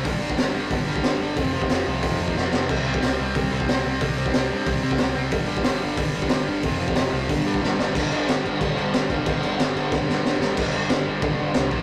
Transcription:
<<
  \new Staff \with { instrumentName = "Distorted electric guitar" } { \clef bass \time 4/4 \key g \mixolydian \tempo 4 = 182 <g, d g>8 <g, d g>8 <g, d g>8 <g, d g>8 <g, d g>8 <g, d g>8 <g, d g>8 <g, d g>8 | <f, c f>8 <f, c f>8 <f, c f>8 <f, c f>8 <f, c f>8 <f, c f>8 <f, c f>8 <f, c f>8 | <c g c'>8 <c g c'>8 <c g c'>8 <c g c'>8 <c g c'>8 <c g c'>8 <c g c'>8 <c g c'>8 | <c g c'>8 <c g c'>8 <c g c'>8 <c g c'>8 <c g c'>8 <c g c'>8 <c g c'>8 <c g c'>8 |
<g, d g>8 <g, d g>8 <g, d g>8 <g, d g>8 <g, d g>8 <g, d g>8 <g, d g>8 <g, d g>8 | <f, c f>8 <f, c f>8 <f, c f>8 <f, c f>8 <g, d g>8 <g, d g>8 <g, d g>8 <g, d g>8 | <g, d g>8 <g, d g>8 <g, d g>8 <g, d g>8 <g, d g>8 <g, d g>8 <g, d g>8 <g, d g>8 | <g, d g>8 <g, d g>8 <g, d g>8 <g, d g>8 <g, d g>8 <g, d g>8 <g, d g>8 <g, d g>8 |
<g, d g>2 <g, d g>4. <bes, f bes>8 | }
  \new Staff \with { instrumentName = "Picked electric bass" } { \clef bass \time 4/4 \key g \mixolydian g,,4 g,,8 g,,8 g,,8 g,,8 g,,8 g,,8 | f,,4 f,,8 c,8 f,,8 f,8 f,,8 f,,8 | c,4 c,8 c,8 c,8 c,8 c,8 c,8 | c,4 c,8 g,8 c,8 c8 c,8 c,8 |
g,,4 g,,8 g,,8 g,,8 g,,8 g,,8 g,,8 | f,,4 f,,8 c,8 g,,8 g,8 g,,8 g,,8 | g,,8 g,,8 g,,8 g,,8 g,,8 g,,8 g,,8 g,,8 | g,,8 g,,8 g,,8 g,,8 g,,8 g,,8 g,,8 g,,8 |
g,,8 g,,8 g,,8 g,,8 g,,8 g,,8 c,8 bes,,8 | }
  \new DrumStaff \with { instrumentName = "Drums" } \drummode { \time 4/4 <hho bd>8. bd16 <hho sn>4 <hho bd>8. bd16 <hho sn>4 | <hho bd>8. bd16 <hho sn>4 <hho bd>8. bd16 sn8 sn8 | <cymc bd>8. bd16 <hho sn>4 <hho bd>8. bd16 <hho sn>4 | <hho bd>8. bd16 <hho sn>4 <hho bd>8. bd16 <hho sn>4 |
<hho bd>8. bd16 <hho sn>4 <hho bd>8. bd16 <hho sn>4 | <hho bd>8. bd16 <hho sn>4 <hho bd>8. bd16 sn8 sn8 | <cymc bd>8 cymc8 <cymc sn>8 cymc8 <cymc bd>8 cymc8 <cymc sn>8 <cymc bd>8 | <cymc bd>8 cymc8 <cymc sn>8 cymc8 <bd sn>8 sn8 sn8 sn8 |
<cymc bd>4 <cymc sn>4 <cymc bd>4 <cymc sn>8 bd8 | }
>>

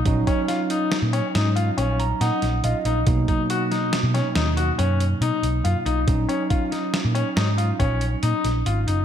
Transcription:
<<
  \new Staff \with { instrumentName = "Grand piano" } { \time 7/4 \key dis \minor \tempo 4 = 140 r8 cis'8 eis'8 dis'4 cis'8 dis'8 eis'8 cis'4 dis'4 eis'8 dis'8 | r8 dis'8 fis'8 dis'4 cis'8 dis'8 fis'8 cis'4 dis'4 eis'8 dis'8 | r8 cis'8 eis'8 dis'4 cis'8 dis'8 eis'8 cis'4 dis'4 eis'8 dis'8 | }
  \new Staff \with { instrumentName = "Tine electric piano" } { \time 7/4 \key dis \minor r1 r8 ais''8 fis''4 dis''4 | r1. r4 | r1. r4 | }
  \new Staff \with { instrumentName = "Tine electric piano" } { \time 7/4 \key dis \minor <fis cis' dis'>1.~ <fis cis' dis'>4 | <b, fis ais dis'>1.~ <b, fis ais dis'>4 | <fis cis' dis'>1.~ <fis cis' dis'>4 | }
  \new Staff \with { instrumentName = "Picked electric bass" } { \clef bass \time 7/4 \key dis \minor ais,,8 r4. r16 ais,8 r16 gis,4 ais,,4 ais,16 r16 ais,,8 ais,,16 r16 ais,,8 | b,,8 r4. r16 b,8 r16 dis,4 fis,4 b,16 r16 b,,8 fis,16 r16 b,,8 | ais,,8 r4. r16 ais,8 r16 gis,4 ais,,4 ais,16 r16 ais,,8 gis,,8 fis,,8 | }
  \new DrumStaff \with { instrumentName = "Drums" } \drummode { \time 7/4 <hh bd>8 <hh bd>8 <hh sn>8 hh8 <hh sn>8 hh8 <hh sn>8 hh8 hh8 hh8 <hh sn>8 <hh sn>8 hh8 hh8 | <hh bd>8 <hh bd>8 hh8 <hh sn>8 <hh sn>8 <hh sn>8 <hh sn>8 hh8 hh8 hh8 hh8 hh8 hh8 hh8 | <hh bd>8 hh8 <hh bd>8 <hh sn>8 <hh sn>8 hh8 <hh sn>8 hh8 <hh bd>8 hh8 hh8 <hh sn>8 hh8 hh8 | }
>>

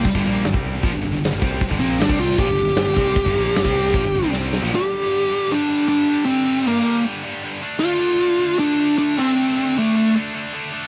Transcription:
<<
  \new Staff \with { instrumentName = "Lead electric guitar" } { \time 4/4 \key g \minor \tempo 4 = 155 g4 r2. | r8 c'8 d'8 f'8 g'2~ | g'2. r4 | g'2 d'4 d'4 |
c'4 bes4 r2 | f'2 d'4 d'8 c'8~ | c'4 a4 r2 | }
  \new Staff \with { instrumentName = "Distorted electric guitar" } { \clef bass \time 4/4 \key g \minor r16 <g, d>16 <bes, f bes>8 <g, d>16 <c g c'>8. <bes, f>16 <g, d>16 <g, d>16 <g, d>8 <g, d>16 <c g c'>8 | r16 <g, d>16 <bes, f bes>8 <g, d>16 <c g c'>8. <bes, f>16 <g, d>16 <g, d>16 <g, d>8 <g, d>16 <c g c'>8 | r16 <g, d>16 <bes, f bes>8 <g, d>16 <c g c'>8. <bes, f>16 <g, d>16 <g, d>16 <c g c'>4 <bes, f>16 | <g, d g>8 <g, d g>8 <g, d g>8 <g, d g>8 <g, d g>8 <g, d g>8 <g, d g>8 <g, d g>8 |
<g, d g>8 <g, d g>8 <g, d g>8 <g, d g>8 <g, d g>8 <g, d g>8 <g, d g>8 <d a d'>8 | <d a d'>8 <d a d'>8 <d a d'>8 <d a d'>8 <d a d'>8 <d a d'>8 <d a d'>8 <d a d'>8 | <d a d'>8 <d a d'>8 <d a d'>8 <d a d'>8 <d a d'>8 <d a d'>8 <d a d'>8 <d a d'>8 | }
  \new Staff \with { instrumentName = "Distorted electric guitar" } { \clef bass \time 4/4 \key g \minor r16 <g, d>16 <bes, f bes>8 <g, d>16 <c g c'>8. <bes, f>16 <g, d>16 <g, d>16 <g, d>8 <g, d>16 <c g c'>8 | r16 <g, d>16 <bes, f bes>8 <g, d>16 <c g c'>8. <bes, f>16 <g, d>16 <g, d>16 <g, d>8 <g, d>16 <c g c'>8 | r16 <g, d>16 <bes, f bes>8 <g, d>16 <c g c'>8. <bes, f>16 <g, d>16 <g, d>16 <c g c'>4 <bes, f>16 | r1 |
r1 | r1 | r1 | }
  \new Staff \with { instrumentName = "Distorted electric guitar" } { \clef bass \time 4/4 \key g \minor r16 <g, d>16 <bes, f bes>8 <g, d>16 <c g c'>8. <bes, f>16 <g, d>16 <g, d>16 <g, d>8 <g, d>16 <c g c'>8 | r16 <g, d>16 <bes, f bes>8 <g, d>16 <c g c'>8. <bes, f>16 <g, d>16 <g, d>16 <g, d>8 <g, d>16 <c g c'>8 | r16 <g, d>16 <bes, f bes>8 <g, d>16 <c g c'>8. <bes, f>16 <g, d>16 <g, d>16 <c g c'>4 <bes, f>16 | r1 |
r1 | r1 | r1 | }
  \new Staff \with { instrumentName = "Picked electric bass" } { \clef bass \time 4/4 \key g \minor r16 g,,16 bes,,8 g,,16 c,8. bes,,16 g,,16 g,,16 g,,8 g,,16 c,8 | r16 g,,16 bes,,8 g,,16 c,8. bes,,16 g,,16 g,,16 g,,8 g,,16 c,8 | r16 g,,16 bes,,8 g,,16 c,8. bes,,16 g,,16 g,,16 c,4 bes,,16 | r1 |
r1 | r1 | r1 | }
  \new DrumStaff \with { instrumentName = "Drums" } \drummode { \time 4/4 <hho bd>16 bd16 hho8 <hho sn>16 bd16 hho16 sn16 <hho bd>8 hho16 sn16 <hho sn>8 <hho bd>8 | <hho bd>16 bd16 hho8 <hho sn>16 bd16 hho8 <hho bd>8 hho16 sn16 <hho sn>8 <hho bd>8 | <hho bd>16 bd16 hho8 <hho sn>16 bd16 hho8 <hho bd>8 hho16 sn16 sn8 sn8 | r4 r4 r4 r4 |
r4 r4 r4 r4 | r4 r4 r4 r4 | r4 r4 r4 r4 | }
>>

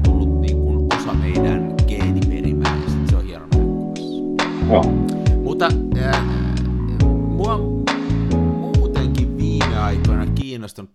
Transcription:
<<
  \new Staff \with { instrumentName = "FM electric piano" } { \time 4/4 \key a \major \tempo 4 = 69 <e a cis' d' fis'>4. <e a cis' d' fis'>2 r8 | <e gis b d' fis'>4. <e gis b d' fis'>2~ <e gis b d' fis'>8 | <e a b cis' gis'>4. <e a b cis' gis'>2~ <e a b cis' gis'>8 | }
  \new Staff \with { instrumentName = "Fingered electric bass" } { \clef bass \time 4/4 \key a \major d,4 r16 d,16 a,,16 r8 fis,16 r16 d,8 d,16 r8 | r4 r16 e,16 b,,16 r4 b,,4 a,,16~ | a,,4 r16 a,,16 e,16 r8 cis,16 r16 a,,16 e,,8 e,16 a,,16 | }
  \new DrumStaff \with { instrumentName = "Drums" } \drummode { \time 4/4 <hh bd>8 hh8 <hc hh>8 hh8 <hh bd>16 hc16 <hh bd>8 <hc hh>8 <hh bd>8 | <hh bd>8 hh8 <hc hh>8 hh8 <hh bd>8 <hh bd>8 <hc hh>8 hh8 | <hh bd>8 hh8 <hc hh>16 hh16 hh8 <hh bd>16 hc16 <hh bd>8 <hc hh>8 <hh bd>8 | }
>>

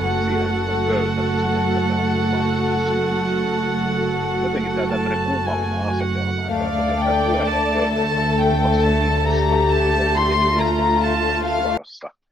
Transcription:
<<
  \new Staff \with { instrumentName = "Violin section" } { \time 12/8 \key fis \minor \tempo 4. = 41 fis''1~ fis''8 a''8 gis''8 fis''8 | \key d \minor f''8 g''8 a''8 a''8 g''8 a''8 bes''8 a''8 c'''8 bes''8 a''8 f''8 | }
  \new Staff \with { instrumentName = "Viola section" } { \time 12/8 \key fis \minor <a fis'>1. | \key d \minor d''4. a'4. g'4. f'4. | }
  \new Staff \with { instrumentName = "Violin section" } { \time 12/8 \key fis \minor << { a'1~ a'4~ a'16 r8. | \key d \minor a'1. | } \\ { r1. | a16 a16 a16 a16 a16 a16 a16 a16 a16 a16 a16 a16 a16 a16 a16 a16 a16 a16 a16 a16 a16 a16 a16 a16 | } >> }
  \new Staff \with { instrumentName = "Cello section" } { \clef bass \time 12/8 \key fis \minor fis,1. | \key d \minor d,1. | }
  \new Staff \with { instrumentName = "Double bass section" } { \clef bass \time 12/8 \key fis \minor fis,,1. | \key d \minor d,1. | }
>>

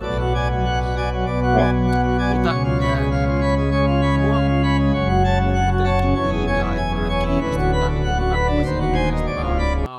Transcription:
<<
  \new Staff \with { instrumentName = "Pipe organ" } { \time 4/4 \key cis \phrygian \tempo 4 = 97 d''16 fis'16 <d'' gis''>16 fis16 fis''16 fis'16 <d'' gis''>16 fis16 d''16 fis'16 <d'' gis''>16 fis16 fis''16 fis'16 <d'' gis''>16 fis16 | cis''16 eis'16 <cis'' b''>16 gis16 eis''16 eis'16 <cis'' b''>16 gis16 cis''16 eis'16 <cis'' b''>16 gis16 eis''16 eis'16 <cis'' b''>16 gis16 | cis''16 fis'16 <cis'' a''>16 cis16 fis''16 fis'16 <cis'' a''>16 cis16 cis''16 gis'16 <cis'' gis''>16 e16 gis''16 gis'16 <cis'' gis''>16 e16 | b'16 fis'16 <b' b''>16 d16 fis''16 fis'16 <b' b''>16 d16 bis'16 fis'16 <bis' gis''>16 dis16 d''16 eis'16 <d'' b''>16 gis,16 | }
  \new Staff \with { instrumentName = "Pipe organ" } { \clef bass \time 4/4 \key cis \phrygian << { b,2 b,2 | cis2 gis16 r4. r16 | fis,4.~ fis,16 cis'16 e,4.~ e,16 cis'16 | d,4.~ d,16 d'16 dis,4 cis,4 | } \\ { b,,2 b,,2 | cis,1 | fis,,2 e,,2 | d,,2 dis,,4 cis,,4 | } >> }
>>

